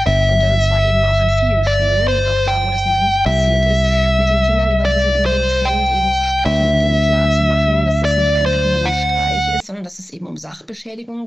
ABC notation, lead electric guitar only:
X:1
M:4/4
L:1/8
Q:1/4=75
K:Clyd
V:1 name="Lead electric guitar"
e4 d c g2 | e4 d c g2 | e4 d c f2 |]